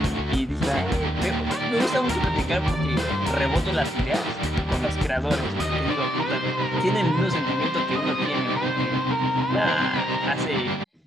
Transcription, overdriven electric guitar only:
Already playing: A2 D3 A3 F#4
0.17 D3 A3 F#4
0.32 muted overdriven electric guitar stroke
0.61 D2 A2 D3 A3 F#4
0.76 D3 A3 F#4
0.91 D#2 A#2 D#3 G3 G4
1.05 D#3 G3 G4
1.20 D#2 A#2 D#3 G3 G4
1.50 A#2 D#3 G3 G4
1.78 D#2 A#2 D#3 G3 G4
1.94 D#3 G3 G4
2.09 A#2 D#3 G3 G4
2.24 D#3 G3 G4
2.54 D#3 G3 G4
2.69 muted overdriven electric guitar stroke
2.97 D#2 A#2 D#3 G3 G4
3.12 D#3 G3 G4
3.26 A#2 D#3 G3 G4
3.40 D#3 G3 G4
3.56 D#2 A#2 D#3 G3 G4
3.85 A#2 D#3 G3 G4
4.13 D#2 A#2 D#3 G3 G4
4.28 D#3 G3 G4
4.43 A#2 D#3 G3 G4
4.58 D#3 G3 G4
4.87 D#3 G3 G4
5.02 muted overdriven electric guitar stroke
5.30 D#2 A#2 D#3 G3 G4
5.45 D#3 G3 G4
5.60 A#2 D#3 G3 G4
5.73 D#3 G3 G4
5.88 C3 G3 C4 D#4 G4 C5
7.33 C3 G3 C4 D#4 G4 C5
7.62 C3 G3 C4 D#4 G4 C5
8.21 C3 G3 C4 D#4 G4
8.25 C5
9.68 C3 G3 C4 D#4 G4 C5
9.97 C3 G3 C4 D#4 G4 C5
10.55 G2 D3 G3 A#3 D4 G4

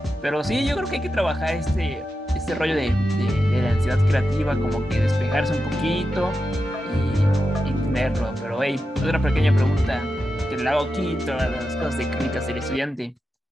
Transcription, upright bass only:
0.45 A#1
0.66 D#2
1.67 D#2
2.28 D#2
2.88 G2
3.29 G1
3.69 F1
3.91 G1
4.91 G1
6.93 F1
7.14 G1
8.96 C2
9.36 G1
9.77 D#2
10.18 A#1
10.39 D#2
11.40 D#2

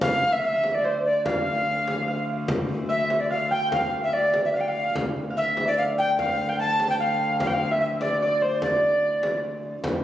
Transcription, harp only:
Already playing: C5 D5
0.02 F5
0.18 F5
0.34 E5
0.44 E5
0.74 D5
0.85 C5
1.26 F5
2.08 F5
2.89 E5
3.30 F5
3.51 G5
3.72 F5
4.14 D5
4.54 F5
4.69 F5
5.30 F5
5.38 E5
5.68 D5
5.79 F5
5.99 G5
6.20 F5
6.49 G5
6.59 A5
6.91 G5
7.00 F5
7.41 F5
7.54 F5
7.71 E5
7.82 E5
8.01 D5
8.22 D5
8.42 C5
8.64 D5

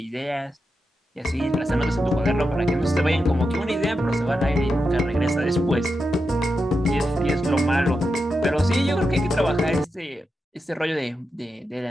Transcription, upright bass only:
1.25 D#2
1.69 A#1
2.12 A#1
2.83 F2
3.26 D#2
3.98 A#1
4.42 A#1
5.14 F2
5.57 D#2
6.29 A#1
6.71 A#1
7.43 F2
7.86 D#2
8.58 F#2
9.02 A#1
9.74 F2

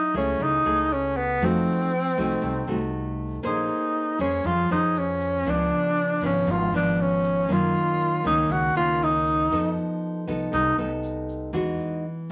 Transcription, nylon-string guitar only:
Already playing: F#3
0.14 A3 E4 G#4
0.40 C#3
0.65 A3 E4 G#4
1.42 F3 A3 D#4 F#4
2.17 A3 D#4 F#4
2.43 C3
2.68 A3 D#4 F#4
3.43 A#3 C#4 G#4 C5
4.20 C#4 G#4 C5
4.46 F3
4.70 C#4 G#4 C5
5.46 C#3 F3 B3 D4
6.22 F3 B3 D4
6.47 G#2
6.74 F3 B3
7.49 F#2 D#3 A#3 C#4
8.24 D#3 A#3 C#4
8.49 C#3
8.75 D#3 A#3 C#4
9.51 F3 B3 D#4 A4
10.27 B3 D#4 A4
10.53 C3
10.78 B3 D#4 A4
11.53 E3 G#3 D#4 F#4

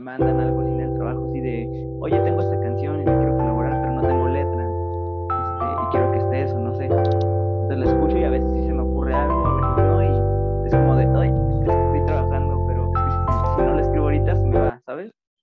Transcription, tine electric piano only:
0.19 C2 C3 E4 G4 B4 C5 G5
2.11 G2 F4 G4 A#4 D5 G5
2.18 B4
3.06 C2 C3 E4 A#4 C5 D5 G5
3.39 A5
3.71 G5
4.02 F2 F4 A4 C5 E5 G5
4.11 A5
5.30 G5 E6
5.60 F5 D6
5.78 E5 C6
5.94 G2 F4 G4 C5 D5 G5
6.90 G2 F4 A4 C5 D5 F5
6.98 G5
7.84 C3 E4 G4 B4 C5 G5
9.14 D5 B5
9.30 E5 C6
9.45 D6
9.63 G5 E6
9.77 G2 F4 G4 A4 D5 G5
9.84 B4
10.72 C3 E4 A#4 C5 D5 G5
11.66 F4 A4 C5 E5 A5
12.95 G5 E6
13.28 E5 C6
13.44 C5 A5
13.58 G2 F4 G4 C5 D5 G5
14.54 G2 F4 A4 C5 D5 G5

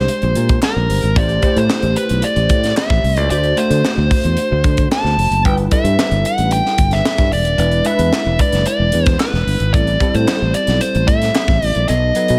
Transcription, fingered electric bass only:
0.23 A#1
0.36 A#2
0.76 A#1
0.90 G1
1.03 G#1
1.16 A1
1.56 A2
1.83 A1
2.10 B1
2.36 A1
2.50 A2
2.90 A1
3.04 C2
3.17 C#2
3.31 D2
3.70 D3
3.97 D2
4.25 E2
4.52 D2
4.64 D3
5.04 D2
5.17 F1
5.31 F#1
5.45 G1
5.84 G2
6.11 G1
6.38 A1
6.79 G1
7.19 G2
7.32 E1
7.46 D#1
7.58 E1
7.99 E2
8.26 E1
8.53 F#1
8.79 E1
8.94 E2
9.33 E1
9.47 G1
9.60 G#1
9.74 A1
10.14 A2
10.42 A1
10.68 B1
10.95 A1
11.08 A2
11.48 A1
11.62 A1
11.76 A#1
11.89 B1
12.30 B2

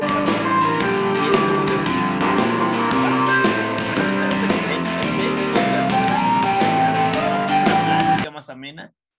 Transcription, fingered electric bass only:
Already playing: G1
0.27 A1
0.80 A#1
1.34 D2
1.86 F2
2.38 A#2
2.92 C3
3.45 A2
3.97 G2
4.49 F2
5.03 D#2
5.56 C2
6.08 A#1
6.62 A1
7.14 G1
7.66 A1
8.19 A#1

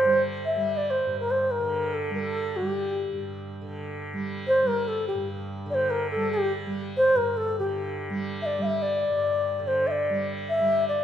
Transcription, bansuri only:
Already playing: C5
0.45 E5
0.77 D5
0.87 C5 D5
1.20 A#4
1.31 C5
1.51 A#4
1.94 A4
2.15 A4 A#4
2.56 F#4
2.68 G4
4.47 C5
4.67 A#4
4.88 A4
5.08 G4
5.70 D5
5.74 C5
5.90 A#4
6.11 A4
6.32 G4
6.97 C5
7.17 A#4
7.37 A4
7.59 G4
8.42 D5 E5
8.62 E5 F5
8.82 D5
9.67 C5
9.87 D5 E5
10.49 E5
10.89 D5

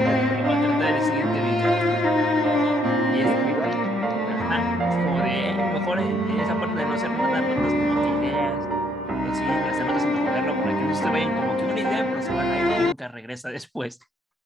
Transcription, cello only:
Already playing: C4
0.45 D4
0.83 D#4
1.23 F4
2.04 D#4
2.45 D4
2.83 C4
3.63 A#3
3.84 G3
4.02 A3
4.40 A#3
4.80 F3
5.19 G3
5.97 A3
6.78 A#3
7.17 C4
7.55 D4
9.07 D#4
9.87 D4
10.26 C4
10.64 D#4
11.03 A#3
11.42 C4
12.28 F4

